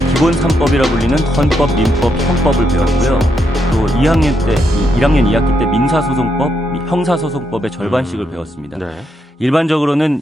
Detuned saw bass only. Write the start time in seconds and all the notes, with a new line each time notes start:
Already playing: F1
0.33 F1
0.84 F1
1.68 G1
1.85 F1
2.19 F1
3.04 F1
3.55 F1
4.40 G1
4.56 F1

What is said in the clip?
기본 3법이라 불리는 헌법, 민법, 형법을 배웠고요. 그렇죠. 또 2학년 때 1학년 2학기 때 민사 민사소송법, 형사소송법의 절반씩을 음, 배웠습니다. 네. 일반적으로는